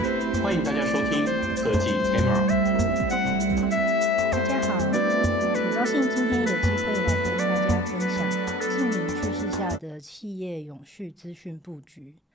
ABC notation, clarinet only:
X:1
M:4/4
L:1/16
Q:"Swing 16ths" 1/4=98
K:Ador
V:1 name="Clarinet"
c4 d4 c2 c6 | e4 f2 z2 e4 c3 z | d4 B2 A4 B6 | d2 z2 B4 A4 z4 |]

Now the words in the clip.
欢迎大家收听科技 Camera。大家好，那很高兴今天有机会来跟大家分享近零趋势下的企业永续资讯布局。